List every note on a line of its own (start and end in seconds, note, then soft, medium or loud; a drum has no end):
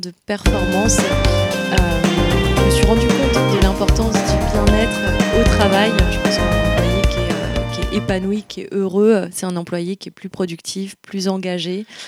0.45 0.65 G1 medium
0.45 1.21 G2 medium
0.45 2.54 F3 medium
0.45 4.63 G3 medium
0.45 1.16 G3 medium
0.45 2.54 C4 medium
0.45 1.16 D4 medium
0.45 1.16 F4 medium
0.45 1.17 C5 medium
0.45 0.96 C5 medium
0.45 kick loud
0.45 closed hi-hat medium
0.59 closed hi-hat soft
0.72 closed hi-hat medium
0.85 0.95 G1 medium
0.85 closed hi-hat soft
0.98 1.49 D5 medium
0.98 snare loud
1.12 1.22 G1 medium
1.12 closed hi-hat soft
1.24 1.44 G2 medium
1.24 2.07 G3 medium
1.24 2.07 D4 medium
1.24 2.07 F4 medium
1.24 2.07 C5 medium
1.24 kick medium
1.24 closed hi-hat medium
1.38 closed hi-hat soft
1.51 2.02 C5 medium
1.51 closed hi-hat medium
1.64 closed hi-hat soft
1.78 1.97 G1 medium
1.78 kick medium
1.78 closed hi-hat medium
1.91 closed hi-hat medium
2.04 2.32 F4 medium
2.04 snare loud
2.17 2.27 G1 medium
2.17 2.52 G3 medium
2.17 2.52 D4 medium
2.17 2.53 F4 medium
2.17 2.53 C5 medium
2.17 closed hi-hat soft
2.30 2.40 A#1 loud
2.30 2.58 G4 medium
2.30 closed hi-hat medium
2.44 2.54 B1 medium
2.44 closed hi-hat soft
2.56 2.76 C2 loud
2.56 4.65 C3 medium
2.56 3.32 C3 medium
2.56 3.27 A#3 medium
2.56 4.65 A#3 medium
2.56 6.73 D#4 medium
2.56 3.27 D#4 medium
2.56 3.27 G4 medium
2.56 3.59 A#4 medium
2.56 3.27 C5 medium
2.56 closed hi-hat medium
2.70 closed hi-hat soft
2.83 kick medium
2.83 closed hi-hat medium
2.96 3.06 C2 loud
2.96 closed hi-hat soft
3.09 snare loud
3.23 3.32 C2 medium
3.23 closed hi-hat soft
3.35 3.55 C3 loud
3.35 4.17 A#3 medium
3.35 4.14 D#4 medium
3.35 4.14 G4 medium
3.35 4.15 C5 medium
3.35 closed hi-hat medium
3.49 closed hi-hat soft
3.62 kick medium
3.62 closed hi-hat medium
3.75 closed hi-hat soft
3.88 4.08 C2 loud
3.88 kick medium
3.88 closed hi-hat medium
4.02 closed hi-hat medium
4.14 4.27 F4 medium
4.14 4.27 D5 medium
4.14 4.39 G5 medium
4.14 snare loud
4.28 4.38 C2 medium
4.28 4.53 G4 medium
4.28 4.53 D#5 medium
4.28 closed hi-hat soft
4.41 4.51 D#1 medium
4.41 4.66 F5 medium
4.41 closed hi-hat medium
4.54 4.64 E1 medium
4.54 4.66 D#4 medium
4.54 4.66 C5 medium
4.54 closed hi-hat soft
4.67 4.87 F1 medium
4.67 8.84 F3 medium
4.67 5.37 G#3 medium
4.67 6.76 C4 medium
4.67 5.38 D#4 medium
4.67 5.38 F4 medium
4.67 6.76 G#4 medium
4.67 5.38 C5 medium
4.67 5.22 C5 medium
4.67 kick loud
4.67 closed hi-hat medium
4.80 closed hi-hat soft
4.94 closed hi-hat medium
5.06 5.16 F1 medium
5.06 closed hi-hat soft
5.20 5.58 D#5 medium
5.20 snare loud
5.33 5.43 F1 medium
5.33 closed hi-hat soft
5.46 5.66 F2 loud
5.46 6.28 G#3 medium
5.46 6.28 D#4 medium
5.46 6.28 F4 medium
5.46 6.29 C5 medium
5.46 kick medium
5.46 closed hi-hat medium
5.59 5.74 D5 medium
5.59 closed hi-hat soft
5.72 6.27 C5 medium
5.72 closed hi-hat medium
5.86 closed hi-hat soft
5.99 6.18 F1 medium
5.99 kick medium
5.99 closed hi-hat medium
6.12 closed hi-hat medium
6.25 6.78 D#5 loud
6.25 snare loud
6.37 6.48 F1 medium
6.37 6.73 G#3 medium
6.37 6.73 D#4 medium
6.37 6.73 F4 medium
6.37 6.73 C5 medium
6.37 closed hi-hat soft
6.51 6.61 G#1 medium
6.51 closed hi-hat medium
6.64 6.74 A1 medium
6.64 closed hi-hat soft
6.76 6.97 A#1 loud
6.76 7.52 A#2 medium
6.76 7.47 A#3 medium
6.76 8.86 A#3 medium
6.76 7.48 D4 medium
6.76 8.86 D4 medium
6.76 7.48 F4 medium
6.76 7.48 D5 medium
6.76 8.32 D5 medium
6.76 closed hi-hat medium
6.91 closed hi-hat soft
7.04 kick loud
7.04 closed hi-hat medium
7.17 7.27 A#1 loud
7.17 closed hi-hat soft
7.30 snare loud
7.43 7.53 A#1 loud
7.43 closed hi-hat soft
7.56 7.76 A#2 medium
7.56 8.38 A#3 medium
7.56 8.38 D4 medium
7.56 8.39 F4 medium
7.56 8.39 D5 medium
7.56 kick medium
7.56 closed hi-hat medium
7.69 closed hi-hat soft
7.82 kick medium
7.82 closed hi-hat medium
7.96 8.06 A#2 medium
7.96 closed hi-hat soft
8.09 8.19 A#2 medium
8.09 8.21 A#5 medium
8.09 kick medium
8.09 closed hi-hat medium
8.22 8.32 A#1 medium
8.22 8.34 G5 medium
8.22 closed hi-hat medium
8.35 8.84 F5 medium
8.35 snare loud
8.48 8.58 A#1 medium
8.48 8.84 A#3 medium
8.48 8.84 D4 medium
8.48 8.84 F4 medium
8.48 8.84 D5 medium
8.48 closed hi-hat soft
8.61 8.81 A#2 medium
8.61 closed hi-hat medium
8.75 closed hi-hat soft